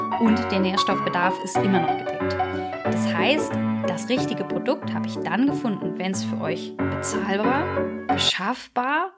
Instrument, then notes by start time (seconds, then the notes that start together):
honky-tonk piano
Already playing: A3 D4 F#4
0.12 E5 F#5 A#5
0.25 F#2 A#3
0.58 F#3 C#4 E4
0.77 C#6
0.90 C#2
1.23 F#3 C#4 E4 A#5
1.55 B2 D4 B4 D5 F#5
1.75 G5
1.88 F#3 D4 F#5
2.06 D5
2.20 F#2
2.39 F#5
2.52 F#3 D4
2.73 E5
2.85 A2 F#4 A4 D5
3.18 F#3 A3 D4
3.37 C#4 E4 A4
3.51 A2 C#4
3.84 G3 A3 C#4 C#5
4.16 D3 F#4 A4 D5
4.50 F#3 A3 D4
4.82 A2
5.15 F#3 A3 D4
5.48 D3 F#4
5.81 F#3 A3 D4
6.13 A2
6.46 F#3 A3 D4
6.79 F#1 F#2
7.12 F#3 A3 D4
7.43 F#1 F#2 B4
7.76 F#3 A3 D4 C#5
8.09 F#1 F#2 F#5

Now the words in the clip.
und der Nährstoffbedarf ist immer noch gedeckt. Das heißt, das richtige Produkt habe ich dann gefunden, wenn es für euch bezahlbar, beschaffbar.